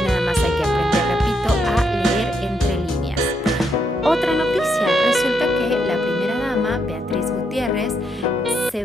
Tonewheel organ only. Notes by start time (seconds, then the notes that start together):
3.75 D#3 F#3 B3 F#4
5.71 G#3 B3 G#4
8.22 D#3 F#3 B3 F#4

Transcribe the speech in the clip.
nada más hay que aprender, repito, a leer entre líneas. Otra noticia, resulta que la primera dama, Beatriz Gutiérrez, se